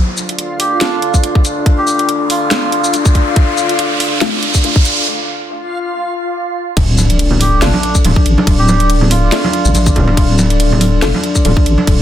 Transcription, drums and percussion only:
0.17 shaker
0.29 closed hi-hat
0.39 closed hi-hat
0.60 open hi-hat
0.81 snare, closed hi-hat
1.02 closed hi-hat
1.14 kick, shaker
1.24 closed hi-hat
1.35 kick
1.45 closed hi-hat, shaker
1.66 kick, closed hi-hat
1.87 shaker
1.99 closed hi-hat
2.09 closed hi-hat
2.30 open hi-hat
2.51 snare, closed hi-hat
2.72 closed hi-hat
2.84 shaker
2.94 closed hi-hat, shaker
3.06 kick, shaker
3.15 kick, closed hi-hat
3.36 kick, closed hi-hat
3.58 shaker
3.69 closed hi-hat
3.79 closed hi-hat
4.00 open hi-hat
4.21 snare, closed hi-hat
4.43 closed hi-hat
4.54 kick, shaker
4.64 closed hi-hat
4.76 kick
4.85 closed hi-hat, shaker
6.77 kick, closed hi-hat, crash
6.98 high conga, shaker
7.10 closed hi-hat
7.19 closed hi-hat, crash
7.31 low conga
7.39 open hi-hat, high conga
7.62 snare, closed hi-hat, crash
7.74 high conga
7.83 closed hi-hat
7.95 kick, shaker
8.05 closed hi-hat, crash, high conga
8.16 kick
8.26 closed hi-hat
8.38 high conga
8.47 kick, closed hi-hat, crash
8.68 high conga, shaker
8.80 closed hi-hat
8.90 closed hi-hat, crash
9.01 low conga
9.10 open hi-hat, high conga
9.32 snare, closed hi-hat, crash
9.44 high conga
9.53 closed hi-hat
9.65 shaker
9.75 closed hi-hat, crash, high conga, shaker
9.87 kick, shaker
9.96 kick, closed hi-hat, low conga
10.07 high conga
10.17 kick, closed hi-hat, crash
10.39 high conga, shaker
10.50 closed hi-hat
10.60 closed hi-hat, crash
10.72 low conga
10.81 open hi-hat, high conga
11.02 snare, closed hi-hat, crash
11.14 high conga
11.24 closed hi-hat
11.35 kick, shaker
11.45 closed hi-hat, crash, high conga
11.57 kick
11.66 closed hi-hat
11.78 high conga
11.87 kick, closed hi-hat, crash

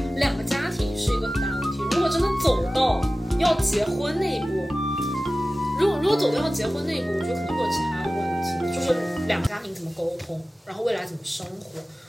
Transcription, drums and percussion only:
0.23 kick, closed hi-hat
0.51 snare, closed hi-hat
0.79 kick, closed hi-hat
1.07 kick, closed hi-hat
1.35 kick, closed hi-hat
1.64 closed hi-hat
1.91 snare, closed hi-hat
2.19 kick, closed hi-hat
2.47 kick, closed hi-hat
2.61 kick
2.75 closed hi-hat
2.89 kick
3.03 kick, closed hi-hat
3.31 kick, closed hi-hat
3.45 snare
3.59 kick, closed hi-hat
3.73 snare

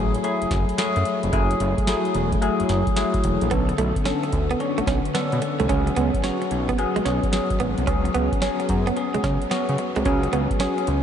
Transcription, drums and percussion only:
0.14 closed hi-hat
0.24 closed hi-hat
0.42 closed hi-hat
0.51 kick, snare, closed hi-hat
0.69 closed hi-hat
0.78 snare, closed hi-hat
0.96 closed hi-hat
1.05 closed hi-hat
1.23 closed hi-hat
1.33 kick, closed hi-hat
1.51 closed hi-hat
1.60 closed hi-hat
1.78 kick, closed hi-hat
1.87 snare, closed hi-hat
2.05 closed hi-hat
2.15 closed hi-hat
2.32 kick, closed hi-hat
2.42 closed hi-hat
2.60 closed hi-hat
2.69 snare, closed hi-hat
2.87 kick, closed hi-hat
2.96 snare, closed hi-hat
3.14 kick, closed hi-hat
3.24 closed hi-hat
3.41 closed hi-hat
3.51 kick, closed hi-hat
3.69 closed hi-hat
3.78 closed hi-hat
3.96 kick, closed hi-hat
4.05 snare, closed hi-hat
4.23 closed hi-hat
4.33 kick, closed hi-hat
4.51 closed hi-hat
4.60 closed hi-hat
4.78 closed hi-hat
4.87 kick, snare, closed hi-hat
5.05 closed hi-hat
5.15 snare, closed hi-hat
5.32 closed hi-hat
5.42 closed hi-hat
5.60 closed hi-hat
5.69 kick, closed hi-hat
5.87 closed hi-hat
5.96 closed hi-hat
6.14 kick, closed hi-hat
6.24 snare, closed hi-hat
6.42 closed hi-hat
6.51 closed hi-hat
6.69 kick, closed hi-hat
6.79 closed hi-hat
6.96 closed hi-hat
7.06 snare, closed hi-hat
7.23 kick, closed hi-hat
7.33 snare, closed hi-hat
7.50 kick, closed hi-hat
7.60 closed hi-hat
7.78 closed hi-hat
7.87 kick, closed hi-hat
8.05 closed hi-hat
8.15 closed hi-hat
8.32 kick, closed hi-hat
8.42 snare, closed hi-hat
8.60 closed hi-hat
8.69 kick, closed hi-hat
8.87 closed hi-hat
8.97 closed hi-hat
9.14 closed hi-hat
9.24 kick, snare, closed hi-hat
9.42 closed hi-hat
9.51 snare, closed hi-hat
9.69 closed hi-hat
9.78 closed hi-hat
9.96 closed hi-hat
10.05 kick, closed hi-hat
10.23 closed hi-hat
10.33 closed hi-hat
10.51 kick, closed hi-hat
10.60 snare, closed hi-hat
10.78 closed hi-hat
10.87 closed hi-hat

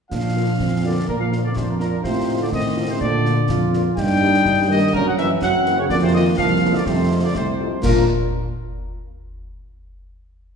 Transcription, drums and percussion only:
0.12 concert bass drum, snare, crash
0.60 concert bass drum, snare
1.09 concert bass drum
1.33 snare
1.56 concert bass drum, snare
1.80 snare
2.04 concert bass drum, snare
2.52 concert bass drum, snare
3.01 concert bass drum
3.25 snare
3.49 concert bass drum, snare
3.73 snare
3.97 concert bass drum, snare, crash
4.45 concert bass drum, snare
4.94 concert bass drum
5.18 snare
5.42 concert bass drum, snare
5.66 snare
5.90 concert bass drum, snare
6.38 concert bass drum, snare
6.86 concert bass drum, snare
7.35 concert bass drum, snare
7.83 concert bass drum, snare, crash

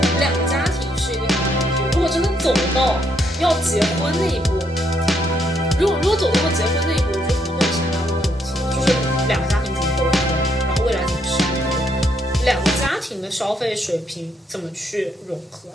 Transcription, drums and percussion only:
0.03 snare, closed hi-hat
0.19 closed hi-hat
0.35 closed hi-hat
0.50 closed hi-hat
0.66 kick, closed hi-hat
0.82 closed hi-hat
0.98 kick, closed hi-hat
1.14 closed hi-hat
1.29 snare, closed hi-hat
1.45 closed hi-hat
1.61 closed hi-hat
1.77 closed hi-hat
1.92 kick, closed hi-hat
2.08 closed hi-hat
2.24 kick, closed hi-hat
2.40 snare, closed hi-hat
2.56 snare, closed hi-hat
2.71 closed hi-hat
2.87 closed hi-hat
3.03 closed hi-hat
3.19 kick, closed hi-hat, crash
3.34 closed hi-hat
3.50 open hi-hat
3.66 closed hi-hat
3.82 snare, closed hi-hat
3.98 closed hi-hat
4.13 open hi-hat
4.29 kick, closed hi-hat
4.45 kick, closed hi-hat
4.61 closed hi-hat
4.77 open hi-hat
4.92 closed hi-hat
5.08 snare, closed hi-hat
5.24 closed hi-hat
5.40 open hi-hat
5.56 closed hi-hat
5.71 kick, closed hi-hat
5.87 closed hi-hat
6.03 kick, open hi-hat
6.19 closed hi-hat
6.35 snare, closed hi-hat
6.50 closed hi-hat
6.66 open hi-hat
6.82 closed hi-hat
6.98 kick, closed hi-hat
7.14 closed hi-hat
7.29 kick, open hi-hat
7.45 closed hi-hat
7.61 snare, closed hi-hat
7.77 closed hi-hat
7.93 open hi-hat
8.08 closed hi-hat
8.24 kick, closed hi-hat
8.40 closed hi-hat
8.56 open hi-hat
8.72 closed hi-hat
8.87 snare, closed hi-hat
9.03 closed hi-hat
9.19 open hi-hat
9.34 kick, closed hi-hat
9.50 kick, closed hi-hat
9.66 closed hi-hat
9.82 open hi-hat
9.98 closed hi-hat
10.13 snare, closed hi-hat
10.29 closed hi-hat
10.45 open hi-hat
10.61 closed hi-hat
10.76 kick, closed hi-hat
10.92 closed hi-hat
11.08 kick, open hi-hat
11.24 closed hi-hat
11.40 snare, closed hi-hat
11.55 closed hi-hat
11.71 open hi-hat
11.87 closed hi-hat
12.03 kick, closed hi-hat
12.19 closed hi-hat
12.35 kick, open hi-hat
12.50 closed hi-hat
12.66 snare, closed hi-hat
12.82 closed hi-hat

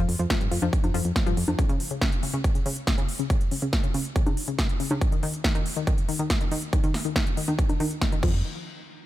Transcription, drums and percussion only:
0.09 open hi-hat
0.19 closed hi-hat
0.30 kick, snare, closed hi-hat
0.41 closed hi-hat
0.52 open hi-hat
0.62 closed hi-hat, high conga
0.73 kick, closed hi-hat
0.84 closed hi-hat, high conga
0.94 open hi-hat
1.05 closed hi-hat
1.16 kick, snare, closed hi-hat
1.27 closed hi-hat
1.37 open hi-hat
1.48 closed hi-hat, high conga
1.59 kick, closed hi-hat
1.69 closed hi-hat
1.80 open hi-hat
1.91 closed hi-hat
2.02 kick, snare, closed hi-hat
2.12 closed hi-hat
2.23 open hi-hat
2.34 closed hi-hat
2.44 kick, closed hi-hat
2.55 closed hi-hat
2.66 open hi-hat
2.77 closed hi-hat
2.87 kick, snare, closed hi-hat
2.98 closed hi-hat
3.09 open hi-hat
3.19 closed hi-hat
3.30 kick, closed hi-hat
3.41 closed hi-hat
3.51 open hi-hat
3.62 closed hi-hat
3.73 kick, snare, closed hi-hat
3.84 closed hi-hat
3.94 open hi-hat
4.05 closed hi-hat
4.16 kick, closed hi-hat
4.26 closed hi-hat, high conga
4.37 open hi-hat
4.48 closed hi-hat
4.59 kick, snare, closed hi-hat
4.69 closed hi-hat
4.80 open hi-hat
4.91 high conga
5.01 kick, closed hi-hat
5.12 closed hi-hat
5.23 open hi-hat
5.34 closed hi-hat
5.44 kick, snare, closed hi-hat
5.55 closed hi-hat
5.66 open hi-hat
5.76 closed hi-hat
5.87 kick, closed hi-hat
5.98 closed hi-hat
6.09 open hi-hat
6.19 closed hi-hat
6.30 kick, snare, closed hi-hat
6.41 closed hi-hat
6.51 open hi-hat
6.62 closed hi-hat
6.73 kick, closed hi-hat
6.84 closed hi-hat
6.94 snare, open hi-hat
7.05 closed hi-hat
7.16 kick, snare, closed hi-hat
7.27 closed hi-hat
7.37 open hi-hat
7.48 closed hi-hat, high conga
7.59 kick, closed hi-hat
7.69 closed hi-hat, high conga
7.80 open hi-hat, high conga
7.91 closed hi-hat
8.01 kick, snare, closed hi-hat
8.12 closed hi-hat
8.23 kick, crash

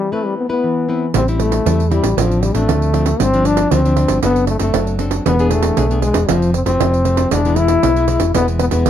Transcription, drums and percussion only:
1.14 pandeiro
1.28 pandeiro
1.40 pandeiro
1.52 pandeiro
1.66 pandeiro
1.80 pandeiro
1.91 pandeiro
2.04 pandeiro
2.18 pandeiro
2.31 pandeiro
2.43 pandeiro
2.55 pandeiro
2.69 pandeiro
2.82 pandeiro
2.94 pandeiro
3.06 pandeiro
3.20 pandeiro
3.34 pandeiro
3.45 pandeiro
3.57 pandeiro
3.71 pandeiro
3.85 pandeiro
3.97 pandeiro
4.08 pandeiro
4.23 pandeiro
4.36 pandeiro
4.47 pandeiro
4.59 pandeiro
4.74 pandeiro
4.87 pandeiro
4.99 pandeiro
5.11 pandeiro
5.26 pandeiro
5.39 pandeiro
5.51 pandeiro
5.63 pandeiro
5.77 pandeiro
5.91 pandeiro
6.02 pandeiro
6.14 pandeiro
6.29 pandeiro
6.42 pandeiro
6.54 pandeiro
6.66 pandeiro
6.80 pandeiro
6.94 pandeiro
7.05 pandeiro
7.17 pandeiro
7.31 pandeiro
7.45 pandeiro
7.56 pandeiro
7.68 pandeiro
7.83 pandeiro
7.96 pandeiro
8.08 pandeiro
8.20 pandeiro
8.34 pandeiro
8.48 pandeiro
8.59 pandeiro
8.71 pandeiro
8.86 pandeiro

